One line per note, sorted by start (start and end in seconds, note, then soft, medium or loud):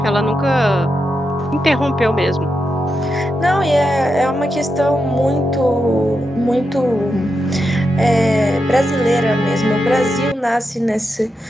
0.00 5.77 F#2 medium
0.00 5.77 C#3 medium
0.00 5.77 C5 medium
5.76 10.32 F#2 medium
5.76 10.32 C#3 medium
5.76 10.32 F#3 medium
5.76 10.32 G#5 medium
7.54 10.32 C#4 medium
7.98 10.32 A4 medium
8.44 10.32 G#4 medium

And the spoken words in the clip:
Ela nunca interrompeu mesmo. Não, e é, é uma questão muito, muito é, brasileira mesmo. O Brasil nasce nessa,